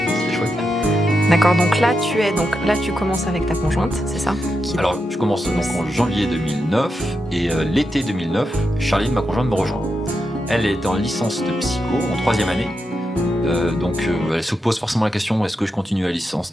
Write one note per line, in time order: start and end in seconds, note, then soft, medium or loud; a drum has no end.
0.00 0.28 A#2 loud
0.00 0.83 A#2 medium
0.00 0.89 A#3 medium
0.00 0.33 C#4 medium
0.00 0.88 C#4 medium
0.00 0.31 F#4 medium
0.00 0.82 A#4 medium
0.00 0.82 F#5 medium
0.00 0.81 C#6 medium
0.06 0.81 F#3 medium
0.06 0.20 G#3 medium
0.06 0.55 D#4 loud
0.06 shaker medium
0.20 0.58 A#3 medium
0.33 0.82 C#4 medium
0.33 0.84 F#4 medium
0.46 shaker medium
0.56 0.81 A#3 medium
0.56 1.08 F4 loud
0.83 1.81 G#2 loud
0.83 2.34 G#2 medium
0.83 2.37 D#3 loud
0.83 1.10 D#4 medium
0.83 3.87 G#4 medium
0.83 1.09 G#4 medium
0.83 2.36 D#5 medium
0.83 2.36 C6 medium
0.83 shaker medium
1.07 2.35 G#3 medium
1.07 1.35 C4 medium
1.07 1.36 D#4 medium
1.07 1.86 F#4 loud
1.07 1.83 G#4 medium
1.07 shaker soft
1.22 shaker medium
1.37 1.86 D#4 medium
1.60 2.38 D#3 medium
1.60 2.13 G#3 medium
1.60 shaker loud
1.85 2.35 D#4 medium
1.85 2.13 F4 medium
1.85 2.37 G#4 medium
1.99 shaker medium
2.12 3.14 G#3 medium
2.12 3.39 C#4 medium
2.36 3.35 C#2 loud
2.36 3.14 C#3 medium
2.36 2.61 G#3 medium
2.36 2.88 C#4 medium
2.36 2.62 F4 medium
2.36 3.89 F5 medium
2.36 3.89 C#6 medium
2.36 shaker loud
2.51 shaker soft
2.62 3.89 G#3 medium
2.62 2.87 C#4 medium
2.62 5.45 F4 medium
2.62 3.38 F4 medium
2.75 shaker medium
2.88 3.96 C#4 medium
2.88 3.40 C#4 medium
3.14 3.88 F3 medium
3.14 3.66 G#3 medium
3.14 shaker loud
3.39 3.62 A#1 medium
3.39 3.88 C#4 medium
3.39 3.90 F4 medium
3.54 shaker medium
3.65 3.88 C2 medium
3.65 4.43 G#3 medium
3.65 shaker soft
3.90 4.89 C#2 medium
3.90 4.68 C#3 medium
3.90 4.41 G#3 medium
3.90 4.42 F4 medium
3.90 shaker medium
4.18 4.69 C#4 medium
4.42 4.66 G#3 medium
4.42 4.94 G#3 soft
4.42 4.92 C#4 medium
4.42 5.19 F4 medium
4.42 shaker medium
4.67 5.42 F3 medium
4.67 5.17 G#3 soft
4.67 5.20 C#4 soft
4.67 shaker soft
4.81 shaker soft
4.93 5.45 G#3 medium
4.93 5.18 C#4 medium
4.93 shaker medium
5.19 5.50 G#3 medium
5.19 5.50 C#4 medium
5.19 5.48 C#4 medium
5.19 5.45 F4 medium
5.43 6.43 B1 medium
5.43 6.96 B2 medium
5.43 6.98 F#3 medium
5.43 5.91 B3 loud
5.43 5.96 F#4 medium
5.43 shaker medium
5.70 6.23 C#4 medium
5.94 6.68 B3 loud
5.94 6.48 B3 medium
5.94 shaker medium
5.98 6.21 B3 medium
5.98 6.49 C#4 medium
5.98 6.74 F#4 medium
6.22 6.96 F#3 medium
6.22 6.47 B3 medium
6.22 6.74 C#4 soft
6.22 shaker soft
6.36 shaker soft
6.48 6.60 B3 medium
6.48 6.97 B3 medium
6.48 shaker medium
6.61 6.74 C#4 soft
6.74 7.04 B3 medium
6.74 7.25 C#4 medium
6.74 7.05 C#4 medium
6.74 7.00 F#4 medium
7.00 7.98 A1 loud
7.00 8.51 A2 medium
7.00 8.54 F#3 medium
7.00 7.51 G#4 medium
7.00 shaker medium
7.25 7.75 C#4 medium
7.50 8.02 G#3 medium
7.50 7.76 A3 medium
7.50 8.02 C#4 medium
7.50 8.28 G#4 medium
7.50 shaker medium
7.75 8.50 F#3 medium
7.75 8.27 C#4 medium
7.75 shaker soft
7.89 shaker soft
8.01 9.04 G#3 medium
8.01 8.28 C#4 medium
8.01 shaker medium
8.28 8.59 A3 medium
8.28 8.51 C#4 medium
8.28 8.60 C#4 medium
8.28 8.53 G#4 medium
8.53 9.53 G#1 medium
8.53 9.53 G#2 medium
8.53 9.55 D#3 medium
8.53 9.05 G#4 medium
8.53 shaker medium
8.79 9.30 C#4 medium
8.79 shaker soft
8.93 shaker soft
9.05 9.56 G#3 medium
9.05 9.30 G#3 medium
9.05 9.62 C#4 medium
9.05 9.62 G#4 medium
9.05 shaker medium
9.29 9.54 D#3 medium
9.29 9.62 G#3 medium
9.29 9.53 C#4 medium
9.55 10.05 G#1 medium
9.55 10.04 G#2 medium
9.55 10.07 D#3 medium
9.55 10.13 D#3 medium
9.55 10.05 C4 soft
9.55 9.80 D#4 medium
9.55 10.05 G#4 medium
9.55 shaker medium
9.82 10.13 A#3 medium
9.82 10.13 C4 medium
9.82 10.04 D#4 medium
9.82 10.14 G#4 medium
9.82 shaker soft
10.07 11.06 C#2 medium
10.07 10.59 C#3 medium
10.07 10.32 F3 medium
10.07 10.85 G#3 medium
10.07 11.61 G#4 medium
10.07 11.61 F5 medium
10.07 11.61 C#6 medium
10.07 shaker loud
10.33 10.58 F3 medium
10.33 11.36 G#3 medium
10.33 11.37 C#4 medium
10.33 11.39 C#4 medium
10.47 shaker medium
10.59 11.35 F3 medium
10.59 11.11 F3 medium
10.59 shaker soft
10.85 11.10 G#3 medium
10.85 11.63 G#3 soft
10.85 shaker medium
11.12 11.60 F3 medium
11.12 11.35 G#3 medium
11.24 shaker medium
11.37 11.62 F3 medium
11.37 11.68 G#3 medium
11.37 11.65 C4 medium
11.37 11.68 C#4 medium
11.37 11.65 C#4 medium
11.61 12.62 B1 medium
11.61 13.14 B2 medium
11.61 11.87 F#3 medium
11.61 12.15 B3 loud
11.61 12.40 B3 medium
11.61 13.15 F#4 medium
11.61 14.29 C#5 medium
11.61 13.15 B5 medium
11.61 shaker medium
11.88 12.13 F#3 medium
11.88 12.90 B3 medium
11.88 12.90 C#4 medium
12.00 shaker medium
12.13 12.65 F#3 medium
12.13 12.89 F#3 medium
12.13 12.39 C#4 loud
12.13 shaker soft
12.39 13.14 B3 medium
12.39 12.68 C#4 medium
12.39 shaker medium
12.66 13.04 F#3 medium
12.66 13.14 F#3 medium
12.78 shaker medium
12.91 13.17 F#3 medium
12.91 13.22 B3 medium
12.91 13.17 C#4 medium
12.91 13.22 C#4 medium
13.15 14.15 A#1 medium
13.15 14.29 A#2 medium
13.15 13.66 F3 medium
13.15 13.41 F3 medium
13.15 13.94 G#3 medium
13.15 13.42 C#4 medium
13.15 14.29 G#4 medium
13.15 14.29 A#5 medium
13.15 shaker medium
13.43 13.67 F3 medium
13.43 14.29 G#3 medium
13.43 14.29 C#4 medium
13.54 shaker medium
13.68 14.18 F3 medium
13.68 14.29 F3 medium
13.68 shaker soft
13.94 14.29 G#3 medium
13.94 14.22 G#3 medium
13.94 shaker medium
14.19 14.29 F3 medium
14.19 14.29 C4 medium